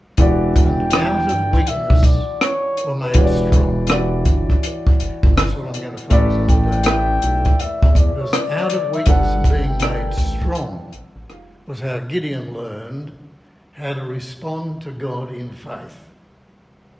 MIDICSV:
0, 0, Header, 1, 5, 480
1, 0, Start_track
1, 0, Key_signature, 1, "minor"
1, 0, Tempo, 740741
1, 116, Time_signature, 4, 2, 24, 8
1, 8873, End_track
2, 0, Start_track
2, 0, Title_t, "Muted trumpet"
2, 0, Program_c, 0, 59
2, 377, Note_on_c, 0, 79, 120
2, 1092, Note_on_c, 0, 76, 95
2, 1101, Note_off_c, 0, 79, 0
2, 1328, Note_on_c, 0, 74, 86
2, 1337, Note_off_c, 0, 76, 0
2, 1562, Note_off_c, 0, 74, 0
2, 1570, Note_on_c, 0, 73, 107
2, 1921, Note_off_c, 0, 73, 0
2, 1957, Note_on_c, 0, 71, 84
2, 2883, Note_off_c, 0, 71, 0
2, 4209, Note_on_c, 0, 79, 108
2, 4933, Note_on_c, 0, 76, 88
2, 4942, Note_off_c, 0, 79, 0
2, 5172, Note_on_c, 0, 74, 76
2, 5181, Note_off_c, 0, 76, 0
2, 5317, Note_on_c, 0, 73, 85
2, 5327, Note_off_c, 0, 74, 0
2, 5413, Note_on_c, 0, 74, 107
2, 5423, Note_off_c, 0, 73, 0
2, 5799, Note_on_c, 0, 76, 93
2, 5809, Note_off_c, 0, 74, 0
2, 5881, Note_off_c, 0, 76, 0
2, 5885, Note_on_c, 0, 78, 99
2, 6267, Note_on_c, 0, 79, 84
2, 6277, Note_off_c, 0, 78, 0
2, 7224, Note_off_c, 0, 79, 0
2, 8873, End_track
3, 0, Start_track
3, 0, Title_t, "Grand piano"
3, 0, Program_c, 1, 0
3, 118, Note_on_c, 1, 52, 81
3, 119, Note_on_c, 1, 64, 74
3, 127, Note_on_c, 1, 66, 74
3, 130, Note_on_c, 1, 67, 74
3, 134, Note_on_c, 1, 74, 80
3, 236, Control_c, 1, 64, 127
3, 548, Note_off_c, 1, 52, 0
3, 549, Note_off_c, 1, 64, 0
3, 553, Note_off_c, 1, 66, 0
3, 554, Note_off_c, 1, 67, 0
3, 556, Note_off_c, 1, 74, 0
3, 597, Note_on_c, 1, 52, 52
3, 598, Note_on_c, 1, 64, 59
3, 604, Note_on_c, 1, 62, 57
3, 610, Note_on_c, 1, 67, 54
3, 613, Note_on_c, 1, 74, 60
3, 1458, Note_off_c, 1, 52, 0
3, 1459, Note_off_c, 1, 64, 0
3, 1462, Note_off_c, 1, 62, 0
3, 1465, Note_off_c, 1, 67, 0
3, 1466, Note_off_c, 1, 74, 0
3, 2039, Note_on_c, 1, 52, 71
3, 2044, Note_on_c, 1, 64, 59
3, 2048, Note_on_c, 1, 66, 60
3, 2052, Note_on_c, 1, 67, 58
3, 2057, Note_on_c, 1, 73, 57
3, 2097, Note_off_c, 1, 73, 0
3, 2099, Note_on_c, 1, 74, 68
3, 2469, Note_off_c, 1, 52, 0
3, 2471, Note_off_c, 1, 64, 0
3, 2473, Note_off_c, 1, 66, 0
3, 2475, Note_off_c, 1, 67, 0
3, 2499, Note_off_c, 1, 74, 0
3, 2517, Note_on_c, 1, 52, 68
3, 2521, Note_on_c, 1, 64, 62
3, 2525, Note_on_c, 1, 66, 67
3, 2530, Note_on_c, 1, 67, 63
3, 2536, Note_on_c, 1, 74, 74
3, 3378, Note_off_c, 1, 52, 0
3, 3380, Note_off_c, 1, 64, 0
3, 3382, Note_off_c, 1, 66, 0
3, 3385, Note_off_c, 1, 67, 0
3, 3388, Note_off_c, 1, 74, 0
3, 3952, Note_on_c, 1, 57, 80
3, 3957, Note_on_c, 1, 64, 63
3, 3961, Note_on_c, 1, 67, 72
3, 3963, Control_c, 1, 64, 0
3, 3966, Note_on_c, 1, 71, 73
3, 3969, Note_on_c, 1, 74, 84
3, 4062, Control_c, 1, 64, 127
3, 4385, Note_off_c, 1, 57, 0
3, 4388, Note_off_c, 1, 64, 0
3, 4389, Note_off_c, 1, 67, 0
3, 4392, Note_off_c, 1, 71, 0
3, 4394, Note_off_c, 1, 74, 0
3, 4436, Note_on_c, 1, 57, 57
3, 4441, Note_on_c, 1, 64, 53
3, 4441, Note_on_c, 1, 67, 56
3, 4447, Note_on_c, 1, 71, 57
3, 4453, Note_on_c, 1, 76, 77
3, 5298, Note_off_c, 1, 57, 0
3, 5300, Note_off_c, 1, 64, 0
3, 5300, Note_off_c, 1, 67, 0
3, 5303, Note_off_c, 1, 71, 0
3, 5306, Note_off_c, 1, 76, 0
3, 5877, Note_on_c, 1, 55, 59
3, 5882, Note_on_c, 1, 62, 62
3, 5885, Note_on_c, 1, 69, 63
3, 5886, Control_c, 1, 64, 0
3, 5892, Note_on_c, 1, 71, 67
3, 5894, Note_on_c, 1, 78, 76
3, 6014, Control_c, 1, 64, 127
3, 6307, Note_off_c, 1, 55, 0
3, 6310, Note_off_c, 1, 62, 0
3, 6312, Note_off_c, 1, 69, 0
3, 6315, Note_off_c, 1, 71, 0
3, 6316, Note_off_c, 1, 78, 0
3, 6358, Note_on_c, 1, 55, 63
3, 6363, Note_on_c, 1, 62, 56
3, 6369, Note_on_c, 1, 69, 61
3, 6375, Note_on_c, 1, 70, 50
3, 6377, Note_on_c, 1, 79, 63
3, 6415, Note_on_c, 1, 71, 57
3, 6416, Note_off_c, 1, 70, 0
3, 7219, Note_off_c, 1, 55, 0
3, 7221, Note_off_c, 1, 62, 0
3, 7224, Note_off_c, 1, 69, 0
3, 7228, Note_off_c, 1, 79, 0
3, 7247, Note_off_c, 1, 71, 0
3, 7317, Note_on_c, 1, 53, 79
3, 7321, Note_on_c, 1, 63, 71
3, 7325, Control_c, 1, 64, 0
3, 7328, Note_on_c, 1, 67, 74
3, 7331, Note_on_c, 1, 68, 80
3, 7335, Note_on_c, 1, 77, 96
3, 7441, Control_c, 1, 64, 127
3, 7748, Note_off_c, 1, 53, 0
3, 7750, Note_off_c, 1, 63, 0
3, 7753, Note_off_c, 1, 67, 0
3, 7755, Note_off_c, 1, 68, 0
3, 7757, Note_off_c, 1, 77, 0
3, 7804, Control_c, 1, 64, 0
3, 8873, End_track
4, 0, Start_track
4, 0, Title_t, "Analog synth bass"
4, 0, Program_c, 2, 38
4, 122, Note_on_c, 2, 28, 99
4, 848, Note_on_c, 2, 31, 93
4, 858, Note_off_c, 2, 28, 0
4, 1036, Note_off_c, 2, 31, 0
4, 1090, Note_on_c, 2, 35, 39
4, 1144, Note_off_c, 2, 35, 0
4, 1238, Note_on_c, 2, 35, 83
4, 1423, Note_off_c, 2, 35, 0
4, 2045, Note_on_c, 2, 28, 106
4, 2762, Note_on_c, 2, 31, 82
4, 2772, Note_off_c, 2, 28, 0
4, 2953, Note_off_c, 2, 31, 0
4, 3250, Note_on_c, 2, 31, 51
4, 3304, Note_off_c, 2, 31, 0
4, 3395, Note_on_c, 2, 31, 87
4, 3582, Note_off_c, 2, 31, 0
4, 3966, Note_on_c, 2, 33, 100
4, 4655, Note_off_c, 2, 33, 0
4, 4688, Note_on_c, 2, 35, 87
4, 4876, Note_off_c, 2, 35, 0
4, 4932, Note_on_c, 2, 40, 41
4, 4985, Note_off_c, 2, 40, 0
4, 5076, Note_on_c, 2, 40, 87
4, 5263, Note_off_c, 2, 40, 0
4, 5880, Note_on_c, 2, 31, 91
4, 6572, Note_off_c, 2, 31, 0
4, 6600, Note_on_c, 2, 33, 84
4, 6791, Note_off_c, 2, 33, 0
4, 7088, Note_on_c, 2, 33, 50
4, 7142, Note_off_c, 2, 33, 0
4, 7226, Note_on_c, 2, 33, 83
4, 7301, Note_off_c, 2, 33, 0
4, 7323, Note_on_c, 2, 29, 101
4, 7706, Note_off_c, 2, 29, 0
4, 8873, End_track
5, 0, Start_track
5, 0, Title_t, "Drums"
5, 112, Note_on_c, 9, 42, 67
5, 117, Note_on_c, 9, 36, 94
5, 177, Note_off_c, 9, 42, 0
5, 182, Note_off_c, 9, 36, 0
5, 361, Note_on_c, 9, 36, 90
5, 362, Note_on_c, 9, 42, 61
5, 425, Note_off_c, 9, 36, 0
5, 427, Note_off_c, 9, 42, 0
5, 586, Note_on_c, 9, 42, 76
5, 605, Note_on_c, 9, 37, 115
5, 651, Note_off_c, 9, 42, 0
5, 670, Note_off_c, 9, 37, 0
5, 835, Note_on_c, 9, 42, 57
5, 900, Note_off_c, 9, 42, 0
5, 993, Note_on_c, 9, 36, 66
5, 994, Note_on_c, 9, 37, 28
5, 1057, Note_off_c, 9, 36, 0
5, 1059, Note_off_c, 9, 37, 0
5, 1080, Note_on_c, 9, 42, 70
5, 1145, Note_off_c, 9, 42, 0
5, 1232, Note_on_c, 9, 36, 96
5, 1297, Note_off_c, 9, 36, 0
5, 1314, Note_on_c, 9, 36, 89
5, 1318, Note_on_c, 9, 42, 66
5, 1379, Note_off_c, 9, 36, 0
5, 1383, Note_off_c, 9, 42, 0
5, 1563, Note_on_c, 9, 37, 108
5, 1565, Note_on_c, 9, 42, 67
5, 1628, Note_off_c, 9, 37, 0
5, 1630, Note_off_c, 9, 42, 0
5, 1796, Note_on_c, 9, 42, 63
5, 1861, Note_off_c, 9, 42, 0
5, 2033, Note_on_c, 9, 42, 80
5, 2040, Note_on_c, 9, 36, 97
5, 2098, Note_off_c, 9, 42, 0
5, 2104, Note_off_c, 9, 36, 0
5, 2283, Note_on_c, 9, 36, 88
5, 2285, Note_on_c, 9, 42, 59
5, 2347, Note_off_c, 9, 36, 0
5, 2350, Note_off_c, 9, 42, 0
5, 2506, Note_on_c, 9, 42, 78
5, 2525, Note_on_c, 9, 37, 114
5, 2571, Note_off_c, 9, 42, 0
5, 2590, Note_off_c, 9, 37, 0
5, 2755, Note_on_c, 9, 42, 63
5, 2757, Note_on_c, 9, 36, 71
5, 2820, Note_off_c, 9, 42, 0
5, 2822, Note_off_c, 9, 36, 0
5, 2914, Note_on_c, 9, 36, 65
5, 2914, Note_on_c, 9, 37, 29
5, 2978, Note_off_c, 9, 37, 0
5, 2979, Note_off_c, 9, 36, 0
5, 3002, Note_on_c, 9, 42, 76
5, 3066, Note_off_c, 9, 42, 0
5, 3153, Note_on_c, 9, 36, 85
5, 3218, Note_off_c, 9, 36, 0
5, 3239, Note_on_c, 9, 42, 60
5, 3304, Note_off_c, 9, 42, 0
5, 3391, Note_on_c, 9, 36, 94
5, 3455, Note_off_c, 9, 36, 0
5, 3483, Note_on_c, 9, 37, 112
5, 3485, Note_on_c, 9, 42, 66
5, 3548, Note_off_c, 9, 37, 0
5, 3550, Note_off_c, 9, 42, 0
5, 3719, Note_on_c, 9, 42, 72
5, 3783, Note_off_c, 9, 42, 0
5, 3870, Note_on_c, 9, 42, 34
5, 3935, Note_off_c, 9, 42, 0
5, 3955, Note_on_c, 9, 42, 67
5, 3960, Note_on_c, 9, 36, 86
5, 4020, Note_off_c, 9, 42, 0
5, 4025, Note_off_c, 9, 36, 0
5, 4203, Note_on_c, 9, 36, 82
5, 4206, Note_on_c, 9, 42, 56
5, 4268, Note_off_c, 9, 36, 0
5, 4271, Note_off_c, 9, 42, 0
5, 4355, Note_on_c, 9, 42, 34
5, 4420, Note_off_c, 9, 42, 0
5, 4429, Note_on_c, 9, 42, 82
5, 4447, Note_on_c, 9, 37, 114
5, 4493, Note_off_c, 9, 42, 0
5, 4512, Note_off_c, 9, 37, 0
5, 4678, Note_on_c, 9, 42, 57
5, 4743, Note_off_c, 9, 42, 0
5, 4826, Note_on_c, 9, 42, 31
5, 4833, Note_on_c, 9, 36, 77
5, 4890, Note_off_c, 9, 42, 0
5, 4898, Note_off_c, 9, 36, 0
5, 4921, Note_on_c, 9, 42, 72
5, 4986, Note_off_c, 9, 42, 0
5, 5070, Note_on_c, 9, 36, 100
5, 5135, Note_off_c, 9, 36, 0
5, 5152, Note_on_c, 9, 36, 83
5, 5157, Note_on_c, 9, 42, 67
5, 5217, Note_off_c, 9, 36, 0
5, 5222, Note_off_c, 9, 42, 0
5, 5398, Note_on_c, 9, 37, 99
5, 5400, Note_on_c, 9, 42, 80
5, 5463, Note_off_c, 9, 37, 0
5, 5464, Note_off_c, 9, 42, 0
5, 5553, Note_on_c, 9, 37, 34
5, 5618, Note_off_c, 9, 37, 0
5, 5635, Note_on_c, 9, 42, 70
5, 5700, Note_off_c, 9, 42, 0
5, 5788, Note_on_c, 9, 42, 33
5, 5853, Note_off_c, 9, 42, 0
5, 5869, Note_on_c, 9, 42, 81
5, 5875, Note_on_c, 9, 36, 106
5, 5933, Note_off_c, 9, 42, 0
5, 5940, Note_off_c, 9, 36, 0
5, 6119, Note_on_c, 9, 36, 93
5, 6124, Note_on_c, 9, 42, 59
5, 6184, Note_off_c, 9, 36, 0
5, 6189, Note_off_c, 9, 42, 0
5, 6348, Note_on_c, 9, 42, 87
5, 6367, Note_on_c, 9, 37, 113
5, 6413, Note_off_c, 9, 42, 0
5, 6431, Note_off_c, 9, 37, 0
5, 6594, Note_on_c, 9, 36, 76
5, 6597, Note_on_c, 9, 42, 61
5, 6659, Note_off_c, 9, 36, 0
5, 6661, Note_off_c, 9, 42, 0
5, 6750, Note_on_c, 9, 36, 72
5, 6815, Note_off_c, 9, 36, 0
5, 6837, Note_on_c, 9, 42, 80
5, 6901, Note_off_c, 9, 42, 0
5, 7079, Note_on_c, 9, 42, 66
5, 7144, Note_off_c, 9, 42, 0
5, 7320, Note_on_c, 9, 37, 107
5, 7322, Note_on_c, 9, 42, 73
5, 7385, Note_off_c, 9, 37, 0
5, 7386, Note_off_c, 9, 42, 0
5, 7556, Note_on_c, 9, 42, 70
5, 7621, Note_off_c, 9, 42, 0
5, 8873, End_track
0, 0, End_of_file